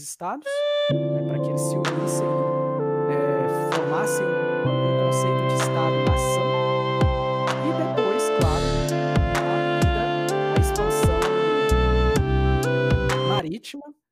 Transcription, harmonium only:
0, 0, Header, 1, 2, 480
1, 0, Start_track
1, 0, Tempo, 937500
1, 470, Time_signature, 4, 2, 24, 8
1, 6858, End_track
2, 0, Start_track
2, 0, Title_t, "Harmonium"
2, 0, Program_c, 0, 20
2, 469, Note_on_c, 0, 60, 58
2, 469, Note_on_c, 0, 62, 60
2, 470, Note_on_c, 0, 53, 68
2, 470, Note_on_c, 0, 69, 73
2, 2370, Note_off_c, 0, 62, 0
2, 2371, Note_off_c, 0, 53, 0
2, 2371, Note_off_c, 0, 69, 0
2, 2388, Note_on_c, 0, 64, 63
2, 2388, Note_on_c, 0, 72, 78
2, 2389, Note_on_c, 0, 55, 69
2, 4049, Note_off_c, 0, 60, 0
2, 4052, Note_off_c, 0, 55, 0
2, 4052, Note_off_c, 0, 64, 0
2, 4052, Note_off_c, 0, 72, 0
2, 4069, Note_on_c, 0, 62, 61
2, 4069, Note_on_c, 0, 72, 76
2, 4070, Note_on_c, 0, 65, 61
2, 4071, Note_on_c, 0, 57, 63
2, 4304, Note_off_c, 0, 62, 0
2, 4305, Note_off_c, 0, 57, 0
2, 4305, Note_off_c, 0, 65, 0
2, 4307, Note_off_c, 0, 72, 0
2, 4312, Note_on_c, 0, 62, 65
2, 4312, Note_on_c, 0, 65, 74
2, 4313, Note_on_c, 0, 57, 65
2, 4313, Note_on_c, 0, 60, 67
2, 6212, Note_off_c, 0, 57, 0
2, 6212, Note_off_c, 0, 62, 0
2, 6212, Note_off_c, 0, 65, 0
2, 6229, Note_on_c, 0, 55, 66
2, 6231, Note_on_c, 0, 64, 76
2, 6858, Note_off_c, 0, 55, 0
2, 6858, Note_off_c, 0, 60, 0
2, 6858, Note_off_c, 0, 64, 0
2, 6858, End_track
0, 0, End_of_file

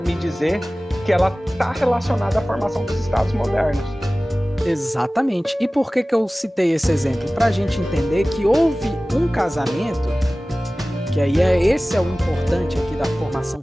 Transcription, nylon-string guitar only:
0, 0, Header, 1, 2, 480
1, 0, Start_track
1, 0, Tempo, 564440
1, 50, Time_signature, 4, 2, 24, 8
1, 11532, End_track
2, 0, Start_track
2, 0, Title_t, "Nylon-string guitar"
2, 0, Program_c, 0, 24
2, 57, Note_on_c, 0, 65, 81
2, 772, Note_on_c, 0, 69, 80
2, 796, Note_off_c, 0, 65, 0
2, 995, Note_off_c, 0, 69, 0
2, 1017, Note_on_c, 0, 69, 82
2, 1701, Note_off_c, 0, 69, 0
2, 2229, Note_on_c, 0, 70, 70
2, 2461, Note_off_c, 0, 70, 0
2, 2465, Note_on_c, 0, 69, 81
2, 2906, Note_off_c, 0, 69, 0
2, 2948, Note_on_c, 0, 67, 82
2, 3913, Note_off_c, 0, 67, 0
2, 3916, Note_on_c, 0, 69, 90
2, 4591, Note_off_c, 0, 69, 0
2, 4632, Note_on_c, 0, 73, 101
2, 4859, Note_off_c, 0, 73, 0
2, 4869, Note_on_c, 0, 73, 88
2, 5548, Note_off_c, 0, 73, 0
2, 5826, Note_on_c, 0, 70, 93
2, 6532, Note_off_c, 0, 70, 0
2, 6536, Note_on_c, 0, 72, 94
2, 6773, Note_off_c, 0, 72, 0
2, 6777, Note_on_c, 0, 70, 99
2, 7020, Note_off_c, 0, 70, 0
2, 7023, Note_on_c, 0, 69, 86
2, 7242, Note_off_c, 0, 69, 0
2, 7259, Note_on_c, 0, 69, 96
2, 7499, Note_on_c, 0, 67, 97
2, 7503, Note_off_c, 0, 69, 0
2, 7741, Note_off_c, 0, 67, 0
2, 7744, Note_on_c, 0, 65, 93
2, 7981, Note_on_c, 0, 69, 82
2, 7985, Note_off_c, 0, 65, 0
2, 8219, Note_off_c, 0, 69, 0
2, 8222, Note_on_c, 0, 70, 92
2, 9382, Note_off_c, 0, 70, 0
2, 9660, Note_on_c, 0, 69, 102
2, 10153, Note_off_c, 0, 69, 0
2, 10153, Note_on_c, 0, 67, 102
2, 10341, Note_off_c, 0, 67, 0
2, 10382, Note_on_c, 0, 72, 97
2, 10618, Note_off_c, 0, 72, 0
2, 10621, Note_on_c, 0, 70, 97
2, 10855, Note_off_c, 0, 70, 0
2, 10858, Note_on_c, 0, 69, 93
2, 11077, Note_off_c, 0, 69, 0
2, 11102, Note_on_c, 0, 69, 91
2, 11342, Note_off_c, 0, 69, 0
2, 11345, Note_on_c, 0, 67, 93
2, 11532, Note_off_c, 0, 67, 0
2, 11532, End_track
0, 0, End_of_file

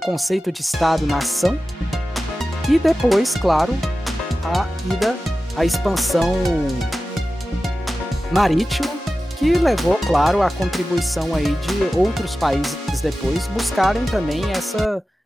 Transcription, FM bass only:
0, 0, Header, 1, 2, 480
1, 0, Start_track
1, 0, Tempo, 476190
1, 744, Time_signature, 4, 2, 24, 8
1, 14972, End_track
2, 0, Start_track
2, 0, Title_t, "FM bass"
2, 0, Program_c, 0, 39
2, 982, Note_on_c, 0, 34, 89
2, 1170, Note_off_c, 0, 34, 0
2, 1465, Note_on_c, 0, 34, 94
2, 1745, Note_off_c, 0, 34, 0
2, 1823, Note_on_c, 0, 34, 97
2, 1917, Note_off_c, 0, 34, 0
2, 1945, Note_on_c, 0, 34, 98
2, 2319, Note_off_c, 0, 34, 0
2, 2424, Note_on_c, 0, 39, 109
2, 2905, Note_on_c, 0, 34, 89
2, 2920, Note_off_c, 0, 39, 0
2, 3092, Note_off_c, 0, 34, 0
2, 3385, Note_on_c, 0, 34, 97
2, 3665, Note_off_c, 0, 34, 0
2, 3743, Note_on_c, 0, 34, 104
2, 3837, Note_off_c, 0, 34, 0
2, 3865, Note_on_c, 0, 34, 103
2, 4239, Note_off_c, 0, 34, 0
2, 4343, Note_on_c, 0, 39, 107
2, 4825, Note_on_c, 0, 34, 93
2, 4840, Note_off_c, 0, 39, 0
2, 5012, Note_off_c, 0, 34, 0
2, 5305, Note_on_c, 0, 34, 100
2, 5586, Note_off_c, 0, 34, 0
2, 5665, Note_on_c, 0, 34, 96
2, 5758, Note_off_c, 0, 34, 0
2, 5786, Note_on_c, 0, 34, 96
2, 6160, Note_off_c, 0, 34, 0
2, 6263, Note_on_c, 0, 29, 109
2, 6744, Note_on_c, 0, 34, 96
2, 6759, Note_off_c, 0, 29, 0
2, 6931, Note_off_c, 0, 34, 0
2, 7226, Note_on_c, 0, 34, 100
2, 7506, Note_off_c, 0, 34, 0
2, 7584, Note_on_c, 0, 34, 103
2, 7678, Note_off_c, 0, 34, 0
2, 7705, Note_on_c, 0, 34, 99
2, 8079, Note_off_c, 0, 34, 0
2, 8181, Note_on_c, 0, 29, 112
2, 8664, Note_on_c, 0, 34, 94
2, 8679, Note_off_c, 0, 29, 0
2, 8851, Note_off_c, 0, 34, 0
2, 9144, Note_on_c, 0, 34, 98
2, 9425, Note_off_c, 0, 34, 0
2, 9504, Note_on_c, 0, 34, 99
2, 9597, Note_off_c, 0, 34, 0
2, 9624, Note_on_c, 0, 34, 105
2, 9999, Note_off_c, 0, 34, 0
2, 10104, Note_on_c, 0, 36, 108
2, 10584, Note_on_c, 0, 34, 90
2, 10599, Note_off_c, 0, 36, 0
2, 10771, Note_off_c, 0, 34, 0
2, 11065, Note_on_c, 0, 34, 102
2, 11345, Note_off_c, 0, 34, 0
2, 11426, Note_on_c, 0, 34, 104
2, 11519, Note_off_c, 0, 34, 0
2, 11545, Note_on_c, 0, 34, 100
2, 11919, Note_off_c, 0, 34, 0
2, 12022, Note_on_c, 0, 36, 111
2, 12506, Note_on_c, 0, 34, 93
2, 12521, Note_off_c, 0, 36, 0
2, 12692, Note_off_c, 0, 34, 0
2, 12986, Note_on_c, 0, 34, 100
2, 13266, Note_off_c, 0, 34, 0
2, 13346, Note_on_c, 0, 34, 103
2, 13439, Note_off_c, 0, 34, 0
2, 13466, Note_on_c, 0, 34, 99
2, 13840, Note_off_c, 0, 34, 0
2, 13946, Note_on_c, 0, 32, 113
2, 14426, Note_on_c, 0, 34, 89
2, 14441, Note_off_c, 0, 32, 0
2, 14612, Note_off_c, 0, 34, 0
2, 14906, Note_on_c, 0, 34, 99
2, 14972, Note_off_c, 0, 34, 0
2, 14972, End_track
0, 0, End_of_file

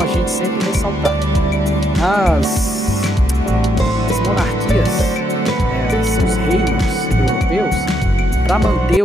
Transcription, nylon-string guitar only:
0, 0, Header, 1, 2, 480
1, 0, Start_track
1, 0, Tempo, 606061
1, 1069, Time_signature, 4, 2, 24, 8
1, 7103, End_track
2, 0, Start_track
2, 0, Title_t, "Nylon-string guitar"
2, 0, Program_c, 0, 24
2, 0, Note_on_c, 0, 72, 97
2, 804, Note_off_c, 0, 72, 0
2, 832, Note_on_c, 0, 74, 109
2, 2719, Note_off_c, 0, 74, 0
2, 3008, Note_on_c, 0, 72, 100
2, 3244, Note_off_c, 0, 72, 0
2, 3247, Note_on_c, 0, 71, 102
2, 3687, Note_off_c, 0, 71, 0
2, 3724, Note_on_c, 0, 74, 106
2, 3940, Note_off_c, 0, 74, 0
2, 3961, Note_on_c, 0, 72, 109
2, 4336, Note_off_c, 0, 72, 0
2, 4339, Note_on_c, 0, 71, 100
2, 4687, Note_off_c, 0, 71, 0
2, 4689, Note_on_c, 0, 69, 88
2, 5368, Note_off_c, 0, 69, 0
2, 6838, Note_on_c, 0, 72, 91
2, 7057, Note_off_c, 0, 72, 0
2, 7075, Note_on_c, 0, 71, 92
2, 7103, Note_off_c, 0, 71, 0
2, 7103, End_track
0, 0, End_of_file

